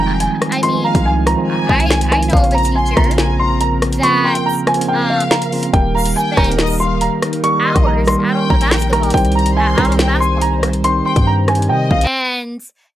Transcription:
Already playing: 808-style bass F1, tine electric piano D#3 F3 G3 G#3 C4 F4, analog synth pad F3 D#4 G#5
0.00 violin section G5, grand piano A#5
0.20 grand piano G#5, closed hi-hat
0.42 cross-stick, closed hi-hat
0.52 closed hi-hat
0.62 tine electric piano D#3 F3 G#3 C4 F4, grand piano C6, closed hi-hat
0.84 violin section F5, grand piano A#5
0.95 808-style bass C2, kick, closed hi-hat
1.05 grand piano G#5
1.26 tine electric piano D#3 F3 G#3 C4 F4, grand piano A#5, cross-stick, closed hi-hat
1.37 tine electric piano D#3 F3 G#3 C4 F4
1.48 violin section G#5
1.69 808-style bass C2, grand piano G#5, kick
1.80 closed hi-hat
1.91 snare
2.01 closed hi-hat
2.11 tine electric piano D#3 F3 G#3 C4 D#4, grand piano G#5, cross-stick, closed hi-hat
2.23 closed hi-hat
2.30 808-style bass A#1, tine electric piano C#3 F3 A#3 C4, analog synth pad C#3 C4 A#4, grand piano F5, kick, closed hi-hat
2.34 tine electric piano F4, closed hi-hat
2.44 closed hi-hat
2.51 violin section A#5, grand piano A#5, closed hi-hat
2.58 closed hi-hat
2.65 closed hi-hat
2.76 grand piano G#5, violin section C6
2.96 808-style bass A#1, tine electric piano C#3 F3 A#3 C4 F4, grand piano A#5, kick, cross-stick, closed hi-hat
3.04 tine electric piano C#3 F3 A#3 C4 F4, closed hi-hat
3.11 closed hi-hat
3.18 violin section G#5, snare
3.40 violin section A#5, grand piano C6
3.61 grand piano A#5, closed hi-hat
3.82 cross-stick, closed hi-hat
3.93 closed hi-hat
4.02 tine electric piano C#3 F3 A#3 C4 F4, grand piano C#6, closed hi-hat
4.25 violin section G5, grand piano C6
4.35 closed hi-hat
4.46 grand piano A#5
4.66 tine electric piano C#3 F3 A#3 C4 F4, grand piano G#5, cross-stick, closed hi-hat
4.74 tine electric piano C#3 F3 A#3 C4 F4, closed hi-hat
4.81 closed hi-hat
4.88 violin section F5, grand piano G5
5.10 grand piano F5
5.20 closed hi-hat
5.31 grand piano A#5, snare
5.42 closed hi-hat
5.51 tine electric piano C#3 F3 A#3 C4 F4, open hi-hat
5.63 closed hi-hat
5.73 808-style bass D#1, tine electric piano D#3 G3 A#3 G4 A#4, analog synth pad G3 D#4, grand piano G5, kick, closed hi-hat
5.95 violin section F5, grand piano A#5
6.05 closed hi-hat
6.16 violin section G5, grand piano G#5
6.37 808-style bass D#1, tine electric piano D#3 G3 A#3 G4 A#4, grand piano A#5, kick, cross-stick, closed hi-hat
6.44 tine electric piano D#3 G3 A#3, closed hi-hat
6.49 tine electric piano G4 A#4, closed hi-hat
6.59 violin section D#5, snare
6.80 violin section F5, grand piano C6
7.01 grand piano A#5, closed hi-hat
7.22 cross-stick, closed hi-hat
7.33 closed hi-hat
7.43 tine electric piano D#3 G3 A#3 G4 A#4, grand piano C#6, closed hi-hat
7.65 violin section D#5, grand piano C6
7.76 808-style bass A#1, kick, closed hi-hat
7.86 grand piano A#5
8.07 tine electric piano D#3 G3 A#3 G4 A#4, grand piano C6, cross-stick, closed hi-hat
8.17 tine electric piano D#3 G3 A#3 G4 A#4
8.29 violin section G5
8.50 808-style bass A#1, grand piano A#5, kick
8.61 closed hi-hat
8.71 snare
8.82 closed hi-hat
8.91 tine electric piano D#3 G3 A#3 G4 A#4, grand piano A#5, cross-stick, closed hi-hat
9.03 closed hi-hat
9.10 808-style bass C2, tine electric piano D#3 G3, analog synth pad C5, grand piano G5, kick, closed hi-hat
9.15 tine electric piano C4 G4 C5, closed hi-hat
9.25 closed hi-hat
9.32 grand piano A#5, violin section A#5, closed hi-hat
9.39 closed hi-hat
9.46 closed hi-hat
9.56 grand piano G#5, violin section C6
9.77 808-style bass C2, tine electric piano D#3 G3 C4 G4 C5, grand piano A#5, kick, cross-stick, closed hi-hat
9.85 tine electric piano D#3 G3 C4, closed hi-hat
9.89 tine electric piano G4 C5, closed hi-hat
9.99 violin section G5, snare
10.20 violin section G#5, grand piano C6
10.41 grand piano A#5, closed hi-hat
10.63 cross-stick, closed hi-hat
10.73 closed hi-hat
10.83 tine electric piano D#3 G3 C4 G4 C5, grand piano C6, closed hi-hat
11.06 violin section G5, grand piano C6
11.16 808-style bass G2, kick, closed hi-hat
11.27 grand piano A#5
11.47 tine electric piano D#3 G3 C4 G4 C5, grand piano G#5, cross-stick, closed hi-hat
11.55 tine electric piano D#3 G3 C4, closed hi-hat
11.59 tine electric piano G4 A#4, closed hi-hat
11.69 808-style bass C3, violin section D#5, grand piano G5
11.91 808-style bass C2, grand piano F5, kick
12.01 closed hi-hat

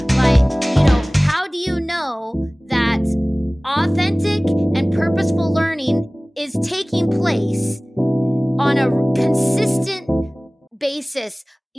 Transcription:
Already playing: tine electric piano G3 B3 D4 E4
0.09 slap bass C2, open hi-hat, cabasa
0.23 tine electric piano G3 B3 D4 E4, cabasa
0.35 kick, cabasa
0.49 tine electric piano G3 B3 D4 E4, cabasa
0.61 open hi-hat, cabasa
0.75 slap bass G1, tine electric piano G3 B3 D4 E4, cabasa
0.87 kick, snare, cabasa
1.03 cabasa
1.14 slap bass G1, open hi-hat, cabasa
1.29 cabasa
1.66 tine electric piano D2 F3 A3 C4 E4
2.33 tine electric piano D2 F3 A3 C4 E4
2.71 tine electric piano D2 F3 A3 C4 E4
2.85 tine electric piano D2 F3 A3 C4 F4
3.76 tine electric piano G2 F3 A3 B3 D4 E4
4.44 tine electric piano G2 F3 A3 B3 D4 E4
4.70 tine electric piano G2 F3 A3 B3 D4 E4
4.96 tine electric piano G2 F3 A3 B3 D4 E4
5.87 tine electric piano A2 G3 B3 D4 E4
6.54 tine electric piano A2 G3 B3 D4 E4
6.92 tine electric piano A2 G3 B3 D4 E4
7.06 tine electric piano A2 G3 B3 D4 G4
7.97 tine electric piano C3 G3 B3 D4 E4
8.65 tine electric piano C3 G3 B3 D4 E4
8.91 tine electric piano C3 G3 B3 D4 E4
9.17 tine electric piano C3 G3 B3 D4 E4
10.08 tine electric piano D2 F3 A3 C4 E4

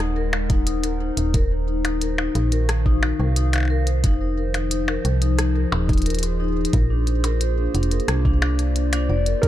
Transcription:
Already playing: fm bass D#1, ambient pad G#3 D#4 A#4 C5 F#5
0.00 vibraphone D#4
0.16 vibraphone A#4
0.33 percussion blips
0.50 vibraphone D#4, kick, closed hi-hat
0.67 vibraphone D#4, closed hi-hat
0.83 vibraphone A#4, closed hi-hat
1.00 vibraphone D#4
1.17 fm bass D#1, vibraphone D#4, closed hi-hat
1.34 ambient pad D#3, vibraphone A#4, kick, closed hi-hat
1.62 ambient pad F#4
1.68 vibraphone D#4
1.85 vibraphone D#4, closed hi-hat, percussion blips
1.98 vibraphone A#4, ambient pad F5, closed hi-hat
2.18 vibraphone D#4, percussion blips
2.35 fm bass A#1, vibraphone D#4, closed hi-hat
2.52 vibraphone A#4, closed hi-hat
2.69 cross-stick, closed hi-hat
2.86 vibraphone D#4, kick
3.03 vibraphone D#4, percussion blips
3.19 fm bass C2, vibraphone A#4
3.36 vibraphone D#4, closed hi-hat
3.53 vibraphone D#4, closed hi-hat, percussion blips
3.56 percussion blips
3.58 percussion blips
3.60 percussion blips
3.63 percussion blips
3.65 percussion blips
3.68 vibraphone A#4, percussion blips
3.87 closed hi-hat
4.04 fm bass F1, ambient pad F3, vibraphone D#4, kick, closed hi-hat
4.21 vibraphone D#4
4.35 ambient pad G#4, vibraphone A#4
4.48 ambient pad F4
4.54 vibraphone D#4, closed hi-hat, percussion blips
4.71 vibraphone D#4, closed hi-hat
4.88 vibraphone A#4, percussion blips
5.05 fm bass C2, closed hi-hat
5.22 vibraphone D#4, ambient pad D#5, closed hi-hat
5.38 vibraphone D#4, cross-stick, closed hi-hat
5.55 vibraphone A#4
5.72 fm bass D#1, vibraphone D#4, percussion blips
5.89 vibraphone D#4, kick, closed hi-hat
5.93 closed hi-hat
5.98 closed hi-hat
6.02 closed hi-hat
6.06 vibraphone A#4, closed hi-hat
6.10 closed hi-hat
6.15 closed hi-hat
6.19 closed hi-hat
6.23 closed hi-hat
6.40 vibraphone D#4
6.57 vibraphone D#4
6.65 closed hi-hat
6.73 fm bass A#1, ambient pad A#3, vibraphone A#4, kick, closed hi-hat
6.90 vibraphone D4
7.07 vibraphone D4, closed hi-hat
7.24 vibraphone A#4, closed hi-hat, percussion blips
7.41 closed hi-hat
7.58 vibraphone D4
7.75 fm bass F1, vibraphone D4, closed hi-hat
7.83 closed hi-hat
7.91 vibraphone A#4, ambient pad D5, closed hi-hat
8.00 closed hi-hat
8.08 fm bass C2, vibraphone D4, cross-stick, closed hi-hat
8.25 vibraphone D4, kick
8.42 vibraphone D4, closed hi-hat, percussion blips
8.59 closed hi-hat
8.76 vibraphone D4, closed hi-hat
8.93 vibraphone D4, closed hi-hat, percussion blips
9.09 fm bass F1, vibraphone D5
9.26 vibraphone A#4, closed hi-hat
9.42 fm bass G#1, vibraphone D#4, felt piano A#4, kick, closed hi-hat

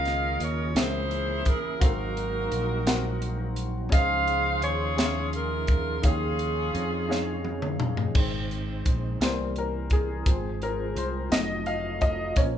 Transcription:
Already playing: fingered electric bass C#2, upright piano C#3 C#4 F4 A#4 D#5, tonewheel organ D#3 A#3 C#4 F4, saxophone section G#4 A#4 F5
0.05 snare, closed hi-hat
0.40 fingered electric bass D#2, saxophone section C#5, closed hi-hat
0.75 fingered electric bass C#2, upright piano C#3 C#4 G#4 A#4 E5, tonewheel organ E3 G#4, saxophone section E4 G#4, snare, closed hi-hat
0.80 saxophone section C5
1.11 closed hi-hat
1.45 saxophone section A#4, kick, closed hi-hat
1.80 fingered electric bass G#1, upright piano G#2 C4 F#4 A#4 F5, tonewheel organ F#3 D#4 F#4, saxophone section D#4 F#4, kick, closed hi-hat
1.85 saxophone section A#4
2.17 closed hi-hat
2.52 fingered electric bass A#1, closed hi-hat
2.86 upright piano C4 F#4 A#4 F#5, snare, closed hi-hat
3.22 closed hi-hat
3.56 closed hi-hat
3.90 fingered electric bass C#2, upright piano C#3 C#4 G#4 C5 D#5, tonewheel organ F3 C#4 G#4, saxophone section C5 F5, kick, closed hi-hat
3.94 saxophone section G#4
3.99 upright piano F5
4.28 closed hi-hat
4.62 fingered electric bass D#2, saxophone section F4 G#4 C#5, closed hi-hat
4.97 upright piano C#4 G#4 E5 C6, snare, closed hi-hat
5.05 upright piano F5
5.33 saxophone section F4 A#4, closed hi-hat
5.67 kick, closed hi-hat
6.02 fingered electric bass D#2, upright piano D#3 D#4 G4 C#5 F5, tonewheel organ D#4, kick, closed hi-hat
6.06 saxophone section C#4 F4 G#4, upright piano G#4
6.39 closed hi-hat
6.75 fingered electric bass F2, closed hi-hat
7.08 upright piano D#4 G#4 C#5 F5, snare
7.45 high tom
7.62 mid tom
7.80 mid tom
7.97 floor tom
8.14 fingered electric bass G#1, upright piano D#3 G#3 C4, tonewheel organ G#3 C4 D#4 C5, kick, crash
8.51 closed hi-hat
8.86 fingered electric bass A#1, kick, closed hi-hat
9.21 fingered electric bass C2, upright piano E3 G3 A#3 C5, tonewheel organ E3 E4 A#4, snare, closed hi-hat
9.56 upright piano A#4, closed hi-hat
9.90 upright piano G#4, kick, closed hi-hat
10.26 fingered electric bass G#1, upright piano F3 G#3 C4, tonewheel organ G#3 F4 C5, kick, closed hi-hat
10.62 upright piano A#4, closed hi-hat
10.95 fingered electric bass C2, upright piano C5, closed hi-hat
11.30 fingered electric bass F1, upright piano F#3 A3 D#4 D#5, tonewheel organ A3 F#4 D#5, snare, closed hi-hat
11.66 upright piano F5, closed hi-hat
12.01 upright piano D#5, kick, closed hi-hat
12.36 fingered electric bass A#1, upright piano F3 A#3 C#4 C#5, tonewheel organ A#3 C#4 C#5, kick, closed hi-hat

